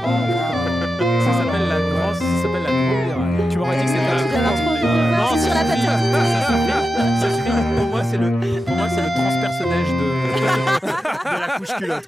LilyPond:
<<
  \new Staff \with { instrumentName = "Soprano saxophone" } { \time 9/8 \key f \dorian \tempo 4. = 83 f''4 d''4 c''4 d''4. | c''4 c''4 r4 aes'4. | f''4 ees''4 g''2~ g''8~ | g''2.~ g''8 r4 |
f''2 c''2~ c''8 | }
  \new Staff \with { instrumentName = "Felt piano" } { \time 9/8 \key f \dorian c'8 f'8 c'4 f'8 c'4 bes'4 | c'8 aes'8 c'8 aes'8 c'8 aes'4 c'8 g'8 | bes8 ees'8 bes4 ees'8 bes4 g'4 | bes8 g'8 bes8 g'8 bes8 g'4 bes8 g'8 |
c'8 f'8 c'4 f'8 c'4 aes'4 | }
  \new Staff \with { instrumentName = "Cello" } { \clef bass \time 9/8 \key f \dorian bes,8 r8 f,4 bes,4 f,4. | f,8 r8 c4 f,4 c4. | ees,8 r8 bes,4 ees,4 bes,4. | ees,8 r8 bes,4 ees,4 bes,4. |
f,4 c8 r8 f,4 c4. | }
>>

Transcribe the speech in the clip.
Oh. Ça Oh, s'appelle la, grande- ça s'appelle la grande déraille. Tu m'aurais dit que c'était tu dois avoir trop envie de le voir, Non, sur la paternité. Ça suffit. Ça suffit. Pour moi, c'est le, pour moi, c'est le transpersonnage de, de la couche culotte.